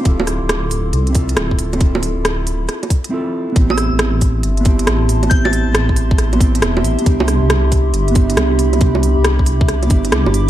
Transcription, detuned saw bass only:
X:1
M:4/4
L:1/16
Q:"Swing 16ths" 1/4=137
K:Am
V:1 name="Detuned saw bass" clef=bass
D,,,3 D,,,4- D,,, C,,4 D,,,4 | D,,,3 D,,,4- D,,, z8 | A,,,3 A,,,4- A,,, G,,,4 A,,,4 | A,,,3 A,,,4- A,,, A,,,4 E,,,2 A,,, z |
C,,3 C,,4- C,, G,,,4 C,,4 | C,,3 C,,4- C,, C,,2 G,,,2 C,, G,,,3 |]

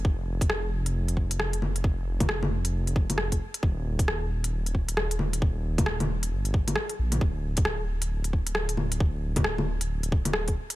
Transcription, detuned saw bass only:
X:1
M:4/4
L:1/8
Q:"Swing 16ths" 1/4=134
K:Eblyd
V:1 name="Detuned saw bass" clef=bass
F,,,6- F,,, F,,, | F,,,6- F,,, z | E,,,6- E,,, E,,, | E,,,4 G,,,2 z B,,, |
D,,,6- D,,, D,,, | D,,,6- D,,, z |]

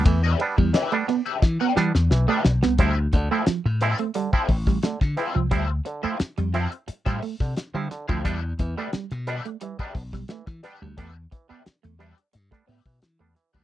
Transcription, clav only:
X:1
M:4/4
L:1/16
Q:1/4=88
K:Ddor
V:1 name="Clav"
E, [B,D] [G,B,D] z E, [G,B,D] [B,D] z3 [G,B,D] z E, [G,B,D] [B,D] z | [F,CE] z D, [F,CE] z2 [F,CE] z D, [F,CE] [CE] z D, z [F,CE] [CE] | [F,CE] z D, [F,CE] z2 [F,CE] z2 [F,CE] z D, z [F,CE] D, [F,CE] | [G,B,D] z E, [G,B,D] z2 [G,B,D] z E, [G,B,D] [B,D] z E, z [G,B,D] [B,D] |
[G,B,D] z E, [G,B,D] z2 [G,B,D] z2 [G,B,D] z E, z [G,B,D] E, [G,B,D] |]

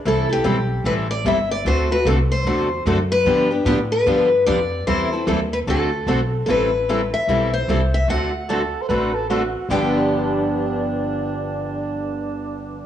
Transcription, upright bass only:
X:1
M:4/4
L:1/8
Q:"Swing" 1/4=149
K:Gmix
V:1 name="Upright bass" clef=bass
C,,2 B,,,2 A,,,2 G,,,2 | D,,2 C,,2 E,,2 ^F,,2 | G,,2 A,,2 G,,2 F,,2 | E,,2 _E,,2 D,,2 B,,,2 |
A,,,4 B,,,2 C,,2 | D,,4 A,,,4 | G,,,8- | G,,,8 |]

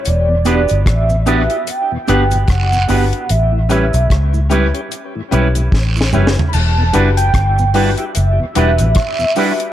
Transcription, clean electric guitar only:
X:1
M:4/4
L:1/8
Q:"Swing 16ths" 1/4=74
K:Edor
V:1 name="Clean electric guitar"
z [B,DGB] z [B,DGB] z [B,DGB] z [B,DGB] | z [G,CEB] z [G,CEB] z [G,CEB] z [G,CEB] | z [G,DEB] z [G,DEB] z [G,DEB] z [G,DEB] |]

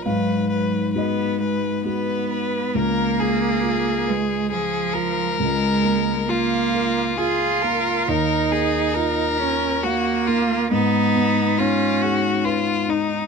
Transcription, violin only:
X:1
M:3/4
L:1/8
Q:1/4=68
K:Dbmix
V:1 name="Violin"
c c c c c c | B A3 A B- | B2 F2 A B | B A B2 G F |
E2 F G F E |]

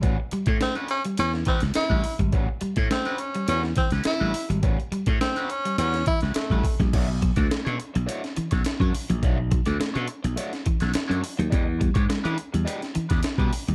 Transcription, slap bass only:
X:1
M:4/4
L:1/16
Q:1/4=105
K:Amix
V:1 name="Slap bass" clef=bass
A,,, z2 A,, z4 E,,2 z C,, z A,,, z ^G,,, | A,,, z2 A,, z4 E,,2 z C,, z A,,, z ^G,,, | A,,, z2 A,, z4 E,,2 z C,, z A,,, z _B,,, | B,,,3 D,, z B,, z B,,, z3 B,,, z F,, z _B,,, |
B,,,3 D,, z B,, z B,,, z3 B,,, z F,, z ^D,, | E,,3 ^G,, z E, z E,, z3 E,, z B,, z ^D,, |]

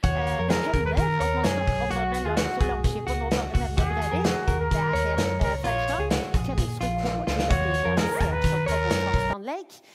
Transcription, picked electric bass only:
X:1
M:4/4
L:1/16
Q:1/4=129
K:Ebm
V:1 name="Picked electric bass" clef=bass
E,,3 F,,2 z E,,2 E,2 E,,2 G,,2 =B,,,2 | =B,,,3 ^D,,2 z B,,,2 =B,,2 ^C,,4 C,,2 | E,,3 F,,2 z E,,2 E,2 E,,2 G,,2 D,,2 | B,,,3 D,,2 z B,,,2 B,,2 B,,,4 D,,2 |
E,,3 F,,2 z E,,2 E,2 E,,2 G,,2 =B,,,2 |]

